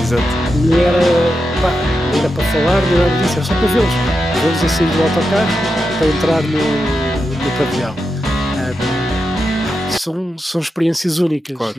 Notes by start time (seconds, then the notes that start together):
Already playing: E1 E2 B2
0.17 E1 E2 B2 E3, kick
0.44 E1 E2 B2, kick, open hi-hat
0.72 F#1 F#2 C#3 F#3, kick
0.99 E1 E2 B2 E3, snare, open hi-hat
1.53 F#1 F#2 C#3 F#3, kick, open hi-hat
1.82 E1 E2 B2 E3, kick
2.11 F#1 F#2 C#3, snare, open hi-hat
2.39 A1 A2 E3 A3, kick
2.65 C2 C3 G3 C4, kick, open hi-hat
2.83 snare
2.94 B1 B2 F#3 B3, kick
3.22 F#1 F#2 C#3, snare, open hi-hat
3.49 F#2 F#3 C#4 F#4, kick
3.78 B1 B2 F#3 B3, kick, open hi-hat
3.94 snare
4.04 E2 E3 B3 E4, kick
4.31 F#2 F#3 C#4 F#4, snare, open hi-hat
4.60 E2 E3 B3 E4, kick
4.88 F#1 F#2 C#3 F#3, snare
5.05 snare
5.20 snare
5.34 snare
5.44 A1 A2 E3 A3
5.49 snare
5.63 snare
5.76 snare
5.90 snare
6.00 F#1 F#2 C#3 F#3, kick, crash
6.29 F#1 F#2 C#3, open hi-hat
6.55 A1 A2 E3 A3, open hi-hat
6.60 snare
6.85 E2 E3 B3 E4, kick, open hi-hat
7.13 F#1 F#2 C#3, kick, open hi-hat
7.30 snare
7.40 B1 B2 F#3 B3, open hi-hat
7.68 F#1 F#2 C#3, snare, open hi-hat
7.98 F#1 F#2 C#3, open hi-hat
8.24 C#2 C#3 G#3 C#4, kick, open hi-hat
8.53 F#1 F#2 C#3, open hi-hat
8.80 B1 B2 F#3 B3, snare, open hi-hat
9.08 F#1 F#2 C#3 F#3, kick, open hi-hat
9.36 A1 A2 E3 A3, kick, open hi-hat
9.64 F#1 F#2 C#3 F#3, open hi-hat
9.91 A1 A2 E3 A3, snare, open hi-hat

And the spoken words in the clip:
Exato. Nem era, pá, nem era para falar, nem nada disso, era só para vê-los. Vê-los a sair do autocarro para entrar no, no pavilhão. Um, pá, são, são experiências únicas claro.